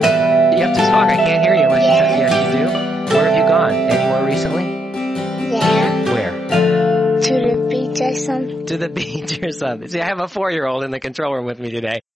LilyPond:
<<
  \new Staff \with { instrumentName = "Clean electric guitar" } { \time 4/4 \key d \dorian \tempo 4 = 71 e''8. f''8. e''8 e''4. d''8 | e''2. r4 | f''1 | }
  \new Staff \with { instrumentName = "Oud" } { \time 4/4 \key d \dorian b'4 a'2 g'4 | a'4 g'2 a'8 g'8 | f'1 | }
  \new Staff \with { instrumentName = "Steel-string acoustic guitar" } { \time 4/4 \key d \dorian <b, e g b g'>8. <g b g'>16 <b, e g b g'>8 <e g b g'>8. <g b g'>16 <e g b g'>16 <g b g'>16 <b, e g b g'>16 <g b g'>16 <e g b g'>8 | <c e g c' g'>8. <g c' g'>16 <c e g c' g'>8 <e g c' g'>16 <g c' g'>8 <g c' g'>16 <e g c' g'>16 <g c' g'>16 <c e g c' g'>16 <g c' g'>16 <e g c' g'>8 | <d f a d'>1 | }
>>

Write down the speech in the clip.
You have to talk. I can't hear you unless you Yes. say, yes, you do. Where have you gone? Anywhere recently? Yeah. Where? To the beach or something. To the beach or something. See, I have a four-year-old in the control room with me today.